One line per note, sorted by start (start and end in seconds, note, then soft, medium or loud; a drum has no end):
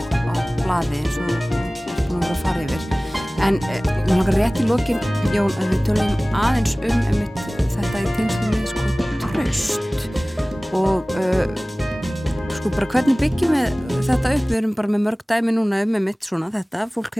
0.00 0.11 C#4 medium
0.00 0.11 D#4 medium
0.00 0.11 G#4 medium
0.00 0.11 G5 medium
0.00 0.11 A#5 medium
0.00 closed hi-hat medium
0.11 0.40 A#1 loud
0.11 0.34 F5 medium
0.11 0.37 G#5 loud
0.11 kick loud
0.11 closed hi-hat medium
0.23 0.30 D4 medium
0.23 0.30 F4 medium
0.23 0.31 A#4 medium
0.34 0.49 D4 medium
0.34 0.49 F4 medium
0.34 0.50 A#4 medium
0.34 0.57 D#5 medium
0.34 0.60 G5 loud
0.34 cross-stick medium
0.34 closed hi-hat medium
0.47 0.75 A#1 medium
0.47 closed hi-hat medium
0.57 0.72 D4 medium
0.57 0.72 F4 medium
0.57 0.72 A#4 medium
0.57 1.03 F5 medium
0.57 1.03 G#5 medium
0.57 kick medium
0.57 closed hi-hat medium
0.80 1.00 A#1 medium
0.80 1.02 D4 medium
0.80 1.02 F4 medium
0.80 1.03 G#4 medium
0.80 cross-stick medium
0.80 closed hi-hat medium
0.94 closed hi-hat medium
1.05 1.38 D5 medium
1.05 kick loud
1.05 cross-stick medium
1.05 closed hi-hat medium
1.16 1.24 D4 medium
1.16 1.24 F4 medium
1.16 1.24 A#4 loud
1.27 1.57 A#1 loud
1.27 1.42 D4 medium
1.27 1.42 F4 medium
1.27 1.43 A#4 loud
1.27 cross-stick medium
1.27 closed hi-hat medium
1.40 1.45 D#5 medium
1.40 closed hi-hat medium
1.50 1.72 D4 medium
1.50 1.72 F4 medium
1.50 1.73 A#4 loud
1.50 2.06 F5 loud
1.50 kick medium
1.50 closed hi-hat medium
1.64 1.92 D2 medium
1.75 closed hi-hat medium
1.86 1.98 D4 medium
1.86 1.98 F4 medium
1.86 1.98 G4 loud
1.86 cross-stick medium
1.86 closed hi-hat medium
1.98 2.27 D#2 loud
1.98 kick loud
1.98 closed hi-hat medium
2.09 2.16 D#4 medium
2.09 2.17 G4 medium
2.09 2.17 A#4 medium
2.21 2.36 D#4 medium
2.21 2.36 G4 medium
2.21 2.36 A#4 medium
2.21 2.33 D#5 medium
2.21 2.32 G5 medium
2.21 cross-stick medium
2.21 closed hi-hat loud
2.21 high conga medium
2.21 low conga medium
2.34 2.62 D#2 medium
2.34 closed hi-hat medium
2.45 2.59 D#4 medium
2.45 2.60 G4 medium
2.45 2.60 A#4 medium
2.45 2.89 G5 medium
2.45 2.90 A#5 loud
2.45 kick medium
2.45 closed hi-hat medium
2.58 high conga medium
2.68 2.88 D#2 medium
2.68 2.90 D#4 medium
2.68 2.90 G4 medium
2.68 2.90 A#4 medium
2.68 cross-stick medium
2.68 closed hi-hat medium
2.68 low conga medium
2.81 closed hi-hat medium
2.81 high conga medium
2.91 3.14 G5 medium
2.91 3.16 A#5 loud
2.91 kick loud
2.91 closed hi-hat medium
3.03 3.10 D#4 medium
3.03 3.11 G4 medium
3.03 3.11 A#4 medium
3.13 3.44 D#2 medium
3.13 3.29 D#4 medium
3.13 3.29 G4 medium
3.13 3.29 A#4 medium
3.13 3.59 G#5 medium
3.13 3.58 C6 loud
3.13 cross-stick medium
3.13 closed hi-hat medium
3.13 high conga medium
3.27 closed hi-hat medium
3.38 3.59 D#4 medium
3.38 3.60 G4 medium
3.38 3.60 A#4 medium
3.38 kick medium
3.38 closed hi-hat medium
3.38 low conga medium
3.51 3.78 A#1 medium
3.61 3.84 G5 medium
3.61 3.86 A#5 medium
3.61 closed hi-hat medium
3.61 low conga medium
3.74 3.85 D#4 medium
3.74 3.86 G4 medium
3.74 3.86 A#4 medium
3.74 closed hi-hat medium
3.85 4.13 G#1 loud
3.85 4.08 D#5 medium
3.85 4.10 G#5 loud
3.85 kick loud
3.85 closed hi-hat medium
3.98 4.04 D#4 medium
3.98 4.04 G#4 medium
3.98 4.05 C5 medium
4.08 4.23 D#4 medium
4.08 4.23 G#4 medium
4.08 4.23 C5 medium
4.08 4.31 D#5 medium
4.08 4.34 G5 loud
4.08 cross-stick medium
4.08 closed hi-hat loud
4.08 high conga medium
4.08 low conga medium
4.20 4.48 G#1 medium
4.20 closed hi-hat medium
4.31 4.46 D#4 medium
4.31 4.46 G#4 medium
4.31 4.46 A#4 medium
4.31 4.76 D#5 medium
4.31 4.77 G#5 medium
4.31 kick medium
4.31 closed hi-hat medium
4.44 high conga medium
4.55 4.74 G#1 medium
4.55 4.77 D#4 medium
4.55 4.77 G#4 medium
4.55 4.77 C5 medium
4.55 cross-stick medium
4.55 closed hi-hat medium
4.55 low conga medium
4.67 closed hi-hat medium
4.67 high conga medium
4.78 5.04 F5 loud
4.78 kick loud
4.78 cross-stick medium
4.78 closed hi-hat medium
4.91 4.98 D#4 medium
4.91 4.98 G#4 medium
4.91 4.98 C5 loud
5.02 5.31 G#1 loud
5.02 5.17 D#4 medium
5.02 5.17 G#4 medium
5.02 5.17 C5 medium
5.02 5.27 D#5 loud
5.02 cross-stick medium
5.02 closed hi-hat medium
5.02 high conga medium
5.14 closed hi-hat medium
5.25 5.46 D#4 loud
5.25 5.47 G#4 medium
5.25 5.50 C5 medium
5.25 5.47 C5 loud
5.25 kick medium
5.25 closed hi-hat medium
5.25 low conga medium
5.37 5.65 G#1 medium
5.48 5.84 C#5 medium
5.48 closed hi-hat loud
5.48 low conga medium
5.61 5.72 D#4 medium
5.61 5.72 G#4 medium
5.61 5.72 C5 loud
5.61 cross-stick medium
5.61 closed hi-hat medium
5.72 6.01 G#1 loud
5.72 kick loud
5.72 closed hi-hat medium
5.85 5.92 D#4 medium
5.85 5.91 G#4 medium
5.85 5.92 C#5 medium
5.96 6.10 D#4 medium
5.96 6.11 G#4 medium
5.96 6.11 C#5 medium
5.96 6.40 D#5 medium
5.96 6.46 G5 loud
5.96 cross-stick loud
5.96 closed hi-hat loud
5.96 high conga medium
5.96 low conga medium
6.08 6.35 G#1 medium
6.08 closed hi-hat medium
6.19 6.34 D#4 medium
6.19 6.34 G#4 medium
6.19 6.34 C#5 medium
6.19 kick loud
6.19 closed hi-hat medium
6.31 high conga medium
6.42 6.61 G#1 medium
6.42 6.63 D#4 medium
6.42 6.63 G#4 medium
6.42 6.64 C#5 medium
6.42 6.87 F5 medium
6.42 6.89 G#5 loud
6.42 cross-stick medium
6.42 closed hi-hat medium
6.42 low conga medium
6.54 closed hi-hat medium
6.54 high conga medium
6.66 kick loud
6.66 closed hi-hat medium
6.77 6.84 D#4 medium
6.77 6.84 G#4 medium
6.77 6.85 C#5 medium
6.88 7.17 G#1 loud
6.88 7.03 D#4 medium
6.88 7.03 G#4 medium
6.88 7.03 C#5 medium
6.88 7.33 F5 medium
6.88 7.38 G#5 loud
6.88 cross-stick medium
6.88 closed hi-hat medium
6.88 high conga medium
7.01 closed hi-hat medium
7.12 7.33 D#4 medium
7.12 7.33 G#4 medium
7.12 7.33 C#5 loud
7.12 kick medium
7.12 closed hi-hat medium
7.12 low conga medium
7.25 7.52 G#1 medium
7.35 9.19 F5 medium
7.35 9.19 A#5 medium
7.35 closed hi-hat loud
7.35 low conga medium
7.48 7.59 D#4 medium
7.48 7.59 G#4 medium
7.48 7.60 C#5 medium
7.48 closed hi-hat medium
7.59 7.87 A#1 loud
7.59 kick loud
7.59 closed hi-hat medium
7.71 7.78 F4 medium
7.71 7.78 A#4 medium
7.71 7.78 D5 medium
7.81 7.96 F4 medium
7.81 7.96 A#4 medium
7.81 8.07 D5 loud
7.81 7.97 F5 medium
7.81 cross-stick medium
7.81 closed hi-hat medium
7.81 low conga medium
7.95 8.23 A#1 medium
7.95 closed hi-hat medium
8.04 8.19 F4 medium
8.04 8.19 A#4 medium
8.04 8.20 D5 loud
8.04 8.54 F5 loud
8.04 kick medium
8.04 closed hi-hat medium
8.18 high conga medium
8.29 8.48 A#1 medium
8.29 8.50 F4 medium
8.29 8.50 A#4 medium
8.29 8.50 D5 medium
8.29 cross-stick medium
8.29 closed hi-hat medium
8.29 low conga medium
8.42 closed hi-hat medium
8.42 high conga medium
8.52 8.98 D5 loud
8.52 kick loud
8.52 cross-stick medium
8.52 closed hi-hat medium
8.63 8.71 F4 medium
8.63 8.71 A#4 medium
8.63 8.71 D5 loud
8.75 8.97 C2 medium
8.75 8.89 F4 medium
8.75 8.90 A#4 medium
8.75 8.90 D5 medium
8.75 cross-stick medium
8.75 closed hi-hat medium
8.75 high conga medium
8.88 closed hi-hat medium
8.98 9.20 F4 loud
8.98 9.20 A#4 medium
8.98 9.42 D5 medium
8.98 9.20 D5 loud
8.98 kick medium
8.98 snare medium
8.98 low conga medium
9.11 high tom medium
9.22 9.44 G#1 medium
9.22 mid tom loud
9.22 low conga medium
9.34 9.46 F4 medium
9.34 9.45 A#4 medium
9.34 9.46 D5 loud
9.34 floor tom loud
9.34 high conga medium
9.45 9.55 G#1 medium
9.45 kick loud
9.45 crash loud
9.58 10.05 G#2 medium
9.58 9.65 D#4 medium
9.58 9.65 G#4 medium
9.58 9.65 C5 medium
9.58 high conga medium
9.69 9.83 D#4 medium
9.69 9.84 G#4 medium
9.69 10.17 G#4 medium
9.69 9.84 C5 medium
9.69 cross-stick medium
9.69 closed hi-hat medium
9.81 closed hi-hat medium
9.92 10.21 D#4 medium
9.92 10.21 G#4 medium
9.92 10.21 C5 medium
9.92 kick medium
9.92 closed hi-hat medium
10.04 high conga medium
10.14 10.91 D#2 medium
10.14 10.39 C5 medium
10.14 cross-stick medium
10.14 closed hi-hat medium
10.14 low conga medium
10.28 closed hi-hat medium
10.37 10.46 D#4 medium
10.37 10.47 G#4 medium
10.37 10.47 C5 medium
10.37 10.83 D#5 loud
10.37 kick loud
10.37 closed hi-hat medium
10.51 10.58 D#4 medium
10.51 10.58 G#4 medium
10.51 10.58 C5 medium
10.51 high conga medium
10.62 10.77 D#4 medium
10.62 10.77 G#4 medium
10.62 10.77 C5 medium
10.62 cross-stick medium
10.62 closed hi-hat medium
10.75 closed hi-hat medium
10.84 11.00 D#4 medium
10.84 11.00 G#4 medium
10.84 11.01 C5 medium
10.84 11.09 D#5 medium
10.84 kick medium
10.84 closed hi-hat medium
11.08 11.30 D#4 medium
11.08 11.30 G#4 medium
11.08 11.33 C5 medium
11.08 11.30 C5 medium
11.08 closed hi-hat medium
11.08 high conga medium
11.08 low conga medium
11.22 closed hi-hat medium
11.32 11.43 G#1 medium
11.32 11.99 G#4 medium
11.32 kick loud
11.32 closed hi-hat medium
11.44 11.91 G#2 medium
11.44 11.51 D#4 medium
11.44 11.52 G#4 medium
11.44 11.52 C5 medium
11.44 high conga medium
11.55 11.70 D#4 medium
11.55 11.70 G#4 medium
11.55 11.71 C5 medium
11.55 cross-stick medium
11.55 closed hi-hat medium
11.68 closed hi-hat medium
11.78 12.07 D#4 medium
11.78 12.07 G#4 medium
11.78 12.07 C5 medium
11.78 12.01 D#5 loud
11.78 kick medium
11.78 closed hi-hat medium
11.91 high conga medium
12.02 12.78 D#2 medium
12.02 12.25 C5 medium
12.02 cross-stick medium
12.02 closed hi-hat medium
12.02 low conga medium
12.15 closed hi-hat medium
12.24 12.32 D#4 medium
12.24 12.33 G#4 medium
12.24 13.16 G#4 medium
12.24 12.33 C5 medium
12.24 kick loud
12.24 cross-stick medium
12.24 closed hi-hat medium
12.37 12.44 D#4 medium
12.37 12.44 G#4 medium
12.37 12.44 C5 medium
12.37 high conga medium
12.48 12.63 D#4 medium
12.48 12.63 G#4 medium
12.48 12.63 C5 medium
12.48 cross-stick medium
12.48 closed hi-hat medium
12.62 closed hi-hat medium
12.71 12.87 D#4 medium
12.71 12.87 G#4 medium
12.71 12.87 C5 loud
12.71 kick medium
12.71 closed hi-hat medium
12.95 13.17 D#4 medium
12.95 13.17 G#4 medium
12.95 13.17 C5 medium
12.95 closed hi-hat medium
12.95 high conga medium
12.95 low conga medium
13.08 cross-stick medium
13.08 closed hi-hat medium
13.19 13.29 F1 medium
13.19 kick loud
13.19 closed hi-hat medium
13.32 13.78 F2 medium
13.32 13.39 C4 medium
13.32 13.39 F4 medium
13.32 13.39 G#4 medium
13.32 high conga medium
13.43 13.57 C4 medium
13.43 13.57 F4 medium
13.43 13.91 F4 medium
13.43 13.58 G#4 medium
13.43 cross-stick medium
13.43 closed hi-hat medium
13.55 closed hi-hat medium
13.66 13.95 C4 medium
13.66 13.95 F4 medium
13.66 13.95 G#4 medium
13.66 kick medium
13.66 closed hi-hat medium
13.78 high conga medium
13.89 14.54 C2 medium
13.89 14.14 G#4 medium
13.89 cross-stick medium
13.89 closed hi-hat medium
13.89 low conga medium
14.02 closed hi-hat medium
14.12 14.20 C4 medium
14.12 14.20 F4 medium
14.12 14.21 G#4 medium
14.12 14.54 C5 medium
14.12 kick loud
14.12 closed hi-hat medium
14.24 14.31 C4 medium
14.24 14.32 F4 medium
14.24 14.32 G#4 medium
14.24 high conga medium
14.36 14.51 C4 medium
14.36 14.51 F4 medium
14.36 14.51 G#4 medium
14.36 cross-stick medium
14.36 closed hi-hat medium
14.48 closed hi-hat medium